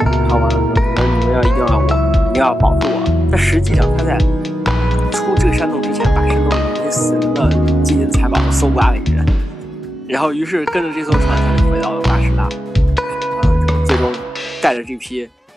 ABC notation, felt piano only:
X:1
M:4/4
L:1/8
Q:"Swing 16ths" 1/4=65
K:C#dor
V:1 name="Felt piano"
[A,,EF]8 | [D,B,DG]6- [D,B,DG] [B,,B,DA] | [D,A,C^EF]4 z4 | [C,G,B,E]8 |]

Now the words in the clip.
然后完了之后，你们你们要一定要我一定要保护我，但实际上他在出这个山洞之前，把山洞里面那些死人的金银财宝都搜刮了一遍。然后，于是跟着这艘船，他就回到了巴士拉。完了之后，最终带着这批